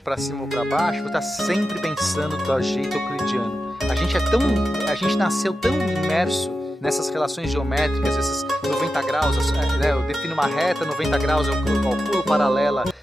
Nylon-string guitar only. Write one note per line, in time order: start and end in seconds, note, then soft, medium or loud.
0.17 0.76 C#3 medium
0.78 1.27 G#3 soft
0.78 1.27 C#4 soft
0.78 1.27 F4 soft
1.39 1.87 G#3 soft
1.39 1.87 C#4 soft
1.39 1.88 F4 soft
2.00 2.58 F#2 medium
2.59 3.08 G#3 soft
2.59 3.08 C#4 soft
2.59 3.08 F#4 soft
3.20 3.69 G#3 soft
3.20 3.70 C#4 soft
3.20 3.70 F#4 soft
3.81 4.41 C#3 medium
4.43 4.92 G#3 soft
4.43 4.92 C#4 soft
4.43 4.92 F4 soft
5.05 5.52 G#3 soft
5.05 5.52 C#4 soft
5.05 5.53 F4 soft
5.64 6.22 F#3 medium
6.24 6.72 C#4 soft
6.24 6.72 F#4 soft
6.24 6.72 G#4 soft
6.84 7.32 C#4 soft
6.84 7.32 F#4 soft
6.84 7.32 G#4 soft
7.44 8.01 C#3 medium
8.03 8.50 C#4 soft
8.03 8.50 F4 soft
8.03 8.50 G#4 soft
8.63 9.10 C#4 soft
8.63 9.10 F4 soft
8.63 9.11 G#4 soft
9.23 9.80 C#3 medium
9.82 10.30 A#3 soft
9.82 10.31 C#4 soft
9.82 10.31 G#4 soft
10.42 10.92 A#3 soft
10.42 10.92 C#4 soft
10.42 10.92 G#4 soft
11.03 11.63 C#3 medium
11.65 12.14 G#3 soft
11.65 12.14 C#4 soft
11.65 12.14 F4 soft
12.25 12.73 G#3 soft
12.25 12.74 C#4 soft
12.25 12.74 F4 soft
12.85 12.91 F#3 medium